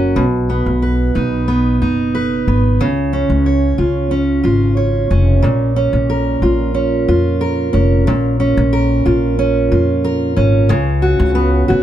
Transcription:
Already playing: F#1 A#3 C#4 F#4 A#4
0.16 B1 B2
0.50 B3
0.66 B1
0.82 B4
1.15 B1 D#4
1.48 B3
1.82 F#1 D#4
2.15 B4
2.47 G#1 B3
2.81 C#2 C#3
3.13 C#4
3.30 C#2
3.46 C#5
3.78 C#2 F4
4.11 C#4
4.44 G#1 F4
4.77 C#5
5.11 F1 C#4
5.42 A#1 A#2
5.76 C#4
5.93 A#1
6.10 A#4
6.42 A#1 F4
6.74 C#4
7.08 F2 F4
7.41 A#4
7.73 F1 C#4
8.07 A#1 A#2
8.40 C#4
8.57 A#1
8.73 A#4
9.06 A#1 F4
9.39 C#4
9.72 F2 F4
10.04 A#4
10.36 G#1 C#4
10.69 C#2 C#3
11.02 F#4
11.20 C#2
11.35 B3
11.68 C#2 F#4

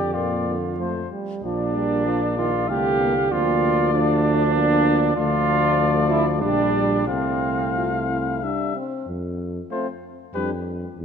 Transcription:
Already playing: F2 D3 G4 D5
0.13 A#2 A#3 F4 D5
0.47 D3
0.78 F3 A3 C5
1.11 G3
1.42 A#1 F3 A#3 D4 D5
1.75 G3
2.06 F3
2.37 D#3 F4
2.68 C2 D3 A3 G4 F5
3.00 A#3
3.31 D2 F3 A#3 F4 D5
3.94 A3 D4
4.54 F3 A#3 D5
5.15 D2 F3 A3 F4 D5
6.10 E4
6.41 A#1 G3 D4 D5
7.08 C2 A3 C4 F5
7.77 F4
8.09 E4
8.43 G3 D4 E5
8.76 C4
9.07 F2
9.71 A3 C4 F4 C5
10.34 F2 G3 D4 G4 B4
10.97 E2

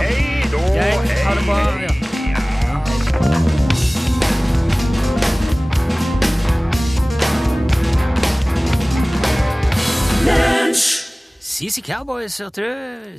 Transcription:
Already playing: C2
0.10 snare
0.19 C4, kick, closed hi-hat
0.44 snare, clap, closed hi-hat
0.57 snare
0.68 kick, closed hi-hat
0.80 snare
0.92 A#3, closed hi-hat
1.05 snare
1.16 C4, closed hi-hat
1.29 F4, snare
1.40 snare, clap, closed hi-hat
1.53 D#4, snare
1.64 C4, kick, closed hi-hat
1.89 kick, closed hi-hat
2.02 snare
2.12 C4, snare, closed hi-hat
2.26 G1
2.37 snare, clap, closed hi-hat
2.50 snare
2.62 kick, closed hi-hat
2.85 A#3, open hi-hat
3.10 C4, kick, closed hi-hat
3.23 D#2 F4, closed hi-hat
3.34 clap, closed hi-hat
3.47 D#4, snare
3.58 A#1 C4, kick, closed hi-hat
3.82 kick, closed hi-hat
3.95 snare
4.06 C4, kick, closed hi-hat
4.19 G1
4.30 snare, clap, closed hi-hat
4.44 snare
4.55 kick, closed hi-hat
4.68 snare
4.79 A#3, closed hi-hat
4.92 snare
5.03 C4, closed hi-hat
5.16 G1 F4, snare
5.27 snare, clap, closed hi-hat
5.40 D#4, snare
5.51 D#2 C4, kick, closed hi-hat
5.75 kick, closed hi-hat
5.89 snare
6.00 C4, snare, closed hi-hat
6.13 G1
6.24 snare, clap, closed hi-hat
6.38 snare
6.49 kick, closed hi-hat
6.73 C2 A#3, open hi-hat
6.97 D2 C4, kick, closed hi-hat
7.10 A#3, closed hi-hat
7.21 clap, closed hi-hat
7.33 D#4, snare
7.44 D2 D#4, kick, closed hi-hat
7.58 C2
7.69 C2, kick, closed hi-hat
7.83 snare
7.93 C4, kick, closed hi-hat
8.18 snare, clap, closed hi-hat
8.30 snare
8.42 kick, closed hi-hat
8.55 snare
8.66 A#3, closed hi-hat
8.79 snare
8.91 C4, closed hi-hat
9.03 F4, snare
9.15 snare, clap, closed hi-hat
9.27 D#4, snare
9.39 C4, kick, closed hi-hat
9.63 kick, closed hi-hat
9.76 snare
9.87 C4, snare, closed hi-hat
10.00 G1
10.11 snare, clap, closed hi-hat
10.24 snare
10.35 kick, closed hi-hat

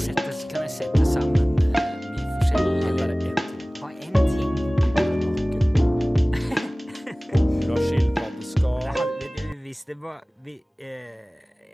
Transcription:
Already playing: G3 C4 C#4 F4
0.01 closed hi-hat
0.15 C#5, cross-stick, closed hi-hat
0.40 closed hi-hat
0.55 D#5, closed hi-hat
0.80 C5, closed hi-hat
0.93 D2 A3 C4 D4, kick, closed hi-hat
0.98 E4
1.05 F4
1.21 closed hi-hat
1.35 kick, closed hi-hat
1.58 kick, closed hi-hat
1.75 F5, cross-stick, closed hi-hat
2.02 closed hi-hat
2.16 C2, closed hi-hat
2.41 kick, closed hi-hat
2.53 F2 A3 C4 D#4 D#5
2.58 F#4, closed hi-hat
2.65 G4
2.81 closed hi-hat
2.98 closed hi-hat
3.20 closed hi-hat
3.37 cross-stick, closed hi-hat
3.60 closed hi-hat
3.75 closed hi-hat
4.02 closed hi-hat
4.14 C#2 C3 G#3 D#4 C#5, kick, closed hi-hat
4.19 F4
4.42 closed hi-hat
4.57 closed hi-hat
4.78 kick, closed hi-hat
4.83 cross-stick
4.94 E2 G#3 B3 D4 D5, cross-stick, closed hi-hat
4.99 F#4
5.21 closed hi-hat
5.37 G#1, closed hi-hat
5.61 kick, closed hi-hat
5.74 A#1 A3 C4 D4, kick, closed hi-hat
5.79 F4
6.01 closed hi-hat
6.15 kick, closed hi-hat
6.40 closed hi-hat
6.57 cross-stick, closed hi-hat
6.79 closed hi-hat
6.95 closed hi-hat
7.21 closed hi-hat
7.32 F1 G3 A#3 C4, kick
7.37 D#4, closed hi-hat
7.62 closed hi-hat
7.76 A#4, closed hi-hat
7.97 kick, closed hi-hat
8.16 cross-stick, closed hi-hat
8.41 closed hi-hat
8.56 A#1, kick, closed hi-hat
8.81 closed hi-hat
8.95 C5, closed hi-hat
9.21 muted fingered electric bass stroke, closed hi-hat
9.37 G1, closed hi-hat

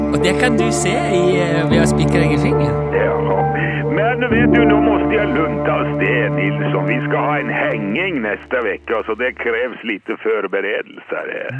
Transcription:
Already playing: D2 D3 A3
0.21 A4
0.58 F4
0.95 F5
1.32 A4
1.71 D2
2.12 A#3
2.51 A4
2.93 A#4
3.37 G5
3.84 A#4
4.29 D2 D3
4.37 D3
4.44 A3
4.51 F4
4.58 A4
4.65 F5

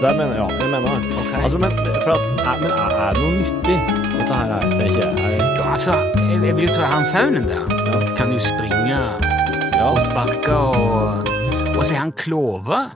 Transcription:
Already playing: C#4 E4 G#4
0.07 C#2 G#3 D#5
0.33 C#4 E4 G#4
0.49 E5
0.59 C#4 E4 G#4 C5
0.84 C#2 G#3 C#5
0.95 C#5
1.03 C#5
1.10 C#4 E4 G#4 C#5
1.18 C#5
1.25 C#5
1.35 C2 C#4 E4 G#4 C#5
1.60 A1 A3 D#5
1.70 D#5
1.77 D#5
1.85 E4 A4 C#5 D#5
1.94 D#5
2.01 D#5
2.11 A1 E4 A4 C#5
2.36 E2 E3 E5
2.44 E5
2.53 E5
2.61 E4 A4 C#5 E5
2.69 E5
2.77 E5
2.86 E2 E4 A4 C#5
2.90 D#5
3.12 C#2 C#3 C#5
3.39 C#4 D#4 E4
3.62 C#2 C#4 D#4 E4 A4
3.86 G#1 G#3 G#4
3.96 G#4
4.04 G#4
4.10 C#4 D#4 E4 G#4
4.20 G#4
4.26 G#4
4.33 E2 G#4
4.38 C#4 D#4 E4
4.61 F#2 F#3 D#5
4.71 D#5
4.80 D#5
4.88 E4 F#4 A4 D#5
4.94 D#5
5.02 D#5
5.11 F#2 E4 F#4 A4
5.17 C#5
5.38 C#2 C#3 E5
5.64 E4 F#4 A4
5.89 F#2 E4 F#4 A4 D#5
6.14 G#2 G#3 D#5
6.40 F#4 G#4 C5
6.65 G#2 F#4 G#4 C5 E5
6.91 D#2 D#3 F#5
7.18 F#4 G#4 C5
7.43 D#2 F#4 G#4 C5
7.67 G#2 G#3 D#5
7.78 D#5
7.86 D#5
7.92 D#4 G#4 C5 D#5
8.01 D#5
8.07 D#5
8.18 G#2 D#4 G#4 C5 D#5
8.43 D#2 D#3 G#5
8.70 D#4 G#4 C5 F#5
8.95 D#2 D#4 G#4 C5
9.19 D#2 D#3 G5
9.30 G5
9.38 G5
9.46 C#4 D#4 G4 G5
9.53 G5
9.61 G5
9.71 D#2 C#4 D#4 G4 G5
9.96 A#1 A#3 D#5
10.04 D#5
10.10 D#5
10.18 D#5
10.23 C#4 D#4 G4 D#5
10.33 D#5
10.43 D#5
10.47 A#1 C#4 D#4 G4
10.73 G#1 G#3 D#5
11.01 D#4 G#4 C5
11.24 G#1 D#4 G#4 C5
11.47 D#2 D#3
11.52 D#5
11.59 D#5
11.66 D#5
11.74 D#4 G#4 C5 D#5
11.81 D#5
11.89 D#5

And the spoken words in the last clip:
Mener, ja, jeg mener det. Okay. Altså, men, at, men er, er det noe nyttig, dette her, her tenker jeg? Er, Jo, altså, jeg, jeg vil jo tro at han faunen der Ja. kan jo springe ja, og sparke og Og så har han klove.